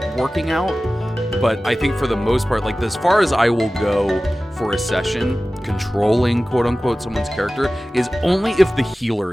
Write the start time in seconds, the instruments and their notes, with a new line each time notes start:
Already playing: upright bass D2, kora D3 D4 E4 F#4
0.02 balafon D5
0.12 djembe slap
0.18 kora D4 B4, balafon E5
0.35 upright bass D2, balafon D5, djembe slap, djembe tone, djembe bass
0.43 djembe slap
0.50 kora E4, balafon B4
0.68 kora F#4, balafon A4, djembe slap
0.77 djembe slap, djembe tone
0.83 upright bass A1, kora D4, djembe bass
1.00 kora A3, djembe slap
1.08 djembe slap
1.17 balafon B4, djembe tone
1.32 upright bass G1, kora G2, balafon B4, djembe bass
1.41 djembe slap
1.49 kora F#5
1.56 kora G5, djembe tone
1.65 balafon A4, kora F#5
1.73 kora E5
1.80 upright bass G1, kora B3 D5, balafon G4, djembe slap, djembe bass
1.89 kora C#5, djembe slap, djembe tone
1.97 kora B4
2.05 kora D5, djembe slap
2.13 kora G3 C#5
2.22 kora B4
2.29 upright bass G1, kora A4, djembe slap, djembe tone, djembe bass
2.38 kora B4, djembe slap
2.46 kora C#5
2.54 kora B4
2.61 kora B3 A4, djembe slap
2.70 kora G4, djembe slap, djembe tone
2.77 upright bass D2, kora F#4, djembe bass
2.86 kora G4
2.94 kora D3 F#4, djembe slap
3.02 kora E4, djembe slap
3.10 kora D4, balafon D5, djembe tone
3.19 kora C#4
3.26 upright bass D2, kora D3, djembe bass
3.35 djembe slap
3.51 djembe tone
3.60 balafon E5
3.67 djembe slap
3.75 upright bass D2, kora D4 F#4, balafon E5, djembe slap, djembe bass
3.83 djembe slap, djembe tone
3.92 balafon D5
4.00 djembe slap
4.08 kora D4 B4, balafon C#5
4.24 upright bass D2, balafon D5, djembe slap, djembe tone, djembe bass
4.32 djembe slap
4.40 kora E4
4.56 kora F#4, djembe slap
4.65 djembe slap, djembe tone
4.72 upright bass A1, balafon B4, djembe bass
4.89 kora A3, balafon A4
4.97 djembe slap
5.05 balafon A4, djembe tone
5.21 upright bass G1, kora G2, balafon B4, djembe bass
5.30 djembe slap
5.45 djembe slap, djembe tone
5.53 kora A4
5.62 djembe slap
5.69 upright bass G1, kora B3, djembe slap, djembe bass
5.77 djembe tone
5.94 djembe slap
6.02 kora G3 E5
6.17 upright bass G1, djembe tone, djembe bass
6.27 djembe slap
6.35 kora A4
6.43 djembe slap
6.51 kora B3, djembe slap
6.59 djembe slap, djembe tone
6.65 upright bass D2, kora G4, djembe bass
6.82 kora D3, djembe slap
6.92 djembe slap
7.00 djembe tone
7.14 upright bass D2, kora D3, balafon D5, djembe bass
7.24 djembe slap
7.28 balafon E5 F#5
7.41 djembe tone
7.48 kora E4, balafon F#5
7.57 djembe slap
7.63 upright bass D2, kora F#4, balafon D5, djembe slap, djembe bass
7.72 djembe slap, djembe tone
7.89 djembe slap
7.96 kora D4 B4, balafon F#5
8.11 upright bass D2, balafon D5, djembe slap, djembe tone, djembe bass
8.21 djembe slap
8.29 kora E4
8.45 kora F#4, balafon F#5, djembe slap
8.53 djembe slap, djembe tone
8.60 upright bass A1, kora D4, balafon F#5, djembe bass
8.77 kora A3, djembe slap
8.85 djembe slap